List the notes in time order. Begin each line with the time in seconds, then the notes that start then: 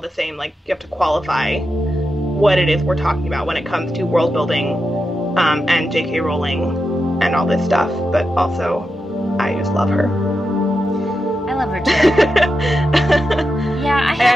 0.63 D2 D3 A3 F4 A4
3.29 A#2 F3 C4 D4 G4
5.96 F2 F3 A3 G4
8.63 G2 G3 A#3 D4 A4
11.29 D2 D3 A3 F4
13.96 A#2 F3 C4 D4 G4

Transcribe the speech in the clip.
the same. Like you have to qualify what it is we're talking about when it comes to world building um, and J.K. Rowling and all this stuff. But also, I just love her. I love her too. Yeah, I have...